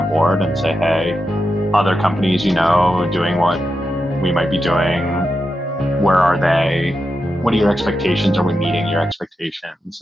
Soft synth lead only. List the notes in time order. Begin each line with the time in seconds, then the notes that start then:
Already playing: F5
0.16 D#5
0.44 C#5
0.72 C5
1.29 G#4
2.99 C5
3.27 D#5
3.56 C#5
4.12 C5
4.40 C#5
4.69 D#5
4.96 F5
5.24 D#5
5.53 C#5
7.51 G#4
7.80 A#4
8.08 C5
8.64 F5